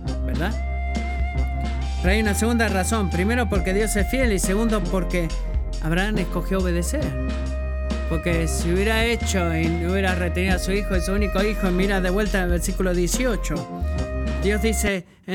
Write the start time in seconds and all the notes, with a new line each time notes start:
0.05 C2 C3 C4, kick, closed hi-hat
0.10 G4 D#5
0.34 snare
0.51 F5, closed hi-hat
0.95 snare, closed hi-hat
1.20 kick
1.35 C3 C4, kick, closed hi-hat
1.40 G4 F5
1.64 snare
1.81 G5, open hi-hat
2.06 kick
2.25 D#2, snare, closed hi-hat
2.68 G5, snare, closed hi-hat
2.93 closed hi-hat
3.11 snare, closed hi-hat
3.52 F3 C4, kick, closed hi-hat
3.56 F1 A4 F5
3.60 D#5
3.80 closed hi-hat
3.99 kick, closed hi-hat
4.23 kick
4.43 D#5, snare, closed hi-hat
4.68 snare
4.82 F3 C4, closed hi-hat
4.87 A4 C5 D#5
5.10 closed hi-hat
5.30 F1, closed hi-hat
5.54 kick
5.73 closed hi-hat
5.98 closed hi-hat
6.14 F3 C4 A4 C5, snare, closed hi-hat
6.19 D#5
6.59 C2, closed hi-hat
6.87 D#5
7.00 C2 C3 C4, kick, closed hi-hat
7.05 G4 D#5
7.28 snare
7.46 D#5, closed hi-hat
7.90 snare, closed hi-hat
8.14 kick
8.30 C3 C4, kick, closed hi-hat
8.36 G4 F5
8.59 snare
8.76 F5, open hi-hat
9.01 kick
9.20 D#2, snare, closed hi-hat
9.63 snare, closed hi-hat
9.89 closed hi-hat
10.07 D#5, snare, closed hi-hat
10.46 F3 F5
10.51 F1 C4 A4 D#5, kick, closed hi-hat
10.56 D#5
10.76 closed hi-hat
10.94 kick, closed hi-hat
11.18 kick
11.38 snare, closed hi-hat
11.64 snare
11.78 F3 C4
11.82 A4, closed hi-hat
11.87 D#5
12.07 closed hi-hat
12.25 F1, closed hi-hat
12.49 kick
12.69 closed hi-hat
12.94 closed hi-hat
13.12 C5, snare, closed hi-hat
13.54 F3 C4 A4, closed hi-hat
13.59 F5
13.81 D2 D#5
13.96 C2 C3 C4, kick, closed hi-hat
14.02 G4 D#5
14.26 snare
14.42 F5, closed hi-hat